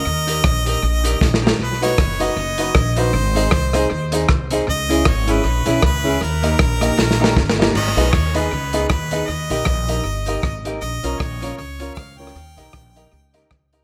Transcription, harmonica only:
X:1
M:4/4
L:1/8
Q:"Swing" 1/4=156
K:G#m
V:1 name="Harmonica"
d6- d z | B c2 d4 ^B- | ^B4- B z3 | d2 c B3 B2 |
A6- A z | d2 c B3 B2 | d6- d z | d2 c2 c2 ^e =g- |
=g6 z2 |]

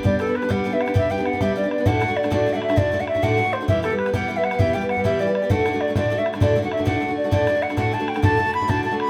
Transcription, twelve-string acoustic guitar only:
X:1
M:12/8
L:1/16
Q:3/8=132
K:G
V:1 name="Twelve-string acoustic guitar"
[G,B,DG]2 [G,B,DG] [B,DG]2 [B,DG] [G,B,DG]2 [G,B,DG] [B,DG]2 [B,DG] [G,B,DG]2 [G,B,DG] [B,DG]2 [B,DG] [G,B,DG]2 [G,B,DG] [B,DG]2 [B,DG] | [D,,A,,D,A,DF]2 [D,A,DF] [D,A,DF]2 [D,A,DF] [D,,A,,D,A,DF]2 [D,A,DF] [D,A,DF]2 [D,A,DF] [D,,A,,D,A,DF]2 [D,A,DF] [D,A,DF]2 [D,A,DF] [D,,A,,D,A,DF]2 [D,A,DF] [D,A,DF]2 [D,A,DF] | [E,G,B,G]2 [E,G,B,G] [G,B,G]2 [G,B,G] [E,G,B,G]2 [E,G,B,G] [G,B,G]2 [G,B,G] [E,G,B,G]2 [E,G,B,G] [G,B,G]2 [G,B,G] [E,G,B,G]2 [E,G,B,G] [G,B,G]2 [G,B,G] | [D,,A,,D,A,DF]2 [D,A,DF] [D,A,DF]2 [D,A,DF] [D,,A,,D,A,DF]2 [D,A,DF] [D,A,DF]2 [D,A,DF] [D,,A,,D,A,DF]2 [D,A,DF] [D,A,DF]2 [D,A,DF] [D,,A,,D,A,DF]2 [D,A,DF] [D,A,DF]2 [D,A,DF] |
[D,,A,,D,A,DF]2 [D,A,DF] [D,A,DF]2 [D,A,DF] [D,,A,,D,A,DF]2 [D,A,DF] [D,A,DF]2 [D,A,DF] [D,,A,,D,A,DF]2 [D,A,DF] [D,A,DF]2 [D,A,DF] [D,,A,,D,A,DF]2 [D,A,DF] [D,A,DF]2 z |]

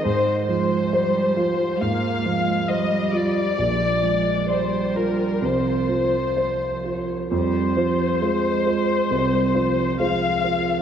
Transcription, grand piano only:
X:1
M:4/4
L:1/8
Q:1/4=67
K:Fm
V:1 name="Grand piano"
A,, F, c F A,, F, c F | B,,, F, =d F C,, F, c F | F,, [Fc] [A,Fc] [Fc] C,, [Fc] [A,Fc] [Fc] |]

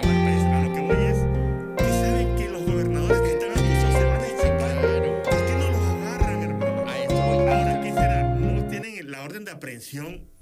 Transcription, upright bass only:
X:1
M:2/4
L:1/8
Q:1/4=68
K:Fm
V:1 name="Upright bass" clef=bass
F,,2 C,,2 | B,,,2 B,,,2 | C,,2 =E,,2 | F,,2 A,,2 |
D,,2 =B,,,2 |]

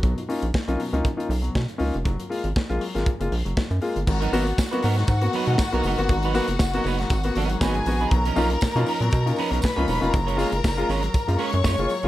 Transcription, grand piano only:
X:1
M:4/4
L:1/16
Q:"Swing 16ths" 1/4=119
K:G#dor
V:1 name="Grand piano"
[B,,F,] [DE] [A,CDE] z2 [A,CDE] [B,,F,] [A,CDE] z [A,CDE] z [B,,F,] z2 [A,CDE] z | F, [A,E] [G,A,E] z2 [G,A,E] F, [G,A,E] z [G,A,E] z F, z2 [G,A,E] z | [G,,D,] z [A,B,F] [B,F] z [A,B,F] z [G,,D,] z [A,B,F] z [G,,D,] z [A,B,F] [G,,D,] [A,B,F] | [G,,D,] z [A,B,F] [B,F] z [A,B,F] z [G,,D,] z [A,B,F] z [G,,D,] [B,F] [G,,D,] [B,F] z |
[B,,F,] z [A,CDE] [DE] z [A,CDE] z [B,,F,] z [A,CDE] z [B,,F,] z [A,CDE] [B,,F,] [A,CDE] | F, z [G,A,E] [A,E] z [G,A,E] z F, z [G,A,E] z F, z [G,A,E] F, [G,A,E] |]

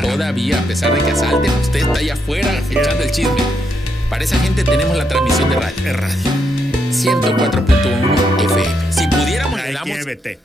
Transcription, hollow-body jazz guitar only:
X:1
M:4/4
L:1/8
Q:"Swing" 1/4=126
K:Dmix
V:1 name="Hollow-body jazz guitar"
z3 d2 B2 z | z3 d2 B2 z | z3 d2 c2 z | z4 A c (3^d f e |
d F B d e g f a |]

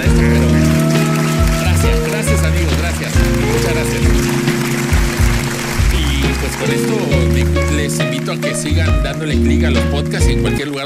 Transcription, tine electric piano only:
X:1
M:4/4
L:1/16
Q:"Swing 16ths" 1/4=68
K:Ebm
V:1 name="Tine electric piano"
[E=c] z12 z3 | z16 | z16 |]
V:2 name="Tine electric piano"
[E,G,B,DF]2 [E,G,B,DE]8 z4 [D,A,B,=CF]2- | [D,A,B,=CF]2 [=C,D,A,B,CF]8 z4 [D,A,B,CF]2 | [E,G,B,DF]8 z2 [E,F,G,B,DF]4 [D,A,B,=CF]2 |]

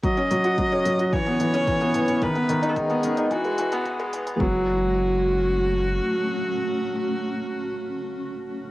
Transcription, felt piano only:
X:1
M:4/4
L:1/16
Q:1/4=110
K:F#dor
V:1 name="Felt piano" clef=bass
F, C F, F F, C F, F E, B, E, C E, B, E, C | D, B, D, D D, B, D, D E, G, E, B, E, G, E, B, | F,2 z12 z2 | z16 |]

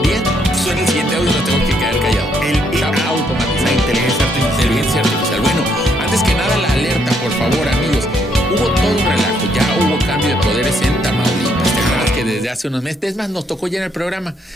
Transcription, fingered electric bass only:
X:1
M:5/4
L:1/16
Q:1/4=145
K:Bm
V:1 name="Fingered electric bass" clef=bass
F,,, z E,,,2 F,,2 E,,, F,,2 z2 F,,, B,,, z F,, z A,,, z F,,,2 | G,,, z G,,, z G,,, z G,,, G,,2 z2 A,,, G,,, G,,, G,,2 z4 | A,,, z G,,,2 A,,2 G,,, A,,2 z2 A,,, C,, z A,, z C,, z F,,2 | B,,, z B,,, z B,,, z B,,, B,,2 z2 E,, B,,, B,,, B,,2 z4 |
F,,, z E,,,2 F,,2 E,,, F,,2 z2 F,,, B,,, z F,, z A,,, z F,,2 | B,,, z B,,, z B,,, z B,,, B,,2 z2 E,, B,,, B,,, B,, z4 z |]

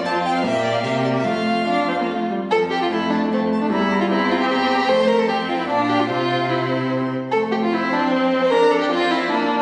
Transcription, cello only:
X:1
M:3/4
L:1/8
Q:1/4=151
K:F
V:1 name="Cello" clef=bass
F,,2 B,,2 C,2 | F,,4- F,, z | F,,2 F,,2 F,,2 | E,,2 E,,2 E,,2 |
F,,4 B,,2 | C,4- C, z | F,,6- | F,,6 |]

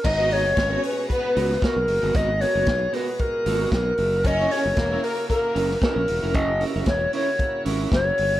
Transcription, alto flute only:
X:1
M:4/4
L:1/8
Q:1/4=114
K:G#m
V:1 name="Alto flute"
d c2 B B2 A2 | d c2 B A2 A2 | d c2 A A2 A2 | d2 c c2 z c2 |]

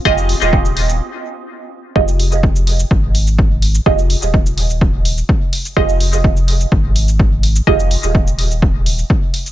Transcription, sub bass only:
X:1
M:4/4
L:1/16
Q:1/4=126
K:Fm
V:1 name="Sub bass" clef=bass
F,,,2 z E,,,4- E,,, z8 | F,,,6- F,,, z A,,,6- A,,, z | F,,,2 z E,,,8 z4 z | F,,,6- F,,, z A,,,6- A,,, z |
F,,,2 z E,,,8 z4 z |]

